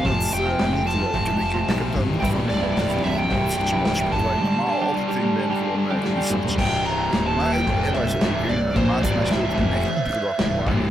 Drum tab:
CC |----------------|----------------|----------------|x-x-x-x-x-x-x-x-|
HH |o-o-o-o-o-o-o-o-|o-o-o-o-o-o-o-o-|----------------|----------------|
SD |----o-------o---|----o-------o---|------------o---|----o-------o---|
T2 |----------------|----------------|--------------o-|----------------|
FT |----------------|----------------|---------------o|----------------|
BD |o-------o-----o-|o-------o-----o-|----------------|o-------o-------|

CC |x-x-x-x-x-x-x-x-|
HH |----------------|
SD |----o-------o---|
T2 |----------------|
FT |----------------|
BD |o-o---o-------o-|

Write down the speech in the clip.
het eh, niet leuk. En ik, ik, heb daar niet van genoten, van mo- Forza Motorsport. Waar ik normaal altijd in ben voor een eh, goede Forza. Maar eh, luister, ik, een maat van mij speelt hem echt iedere dag online. En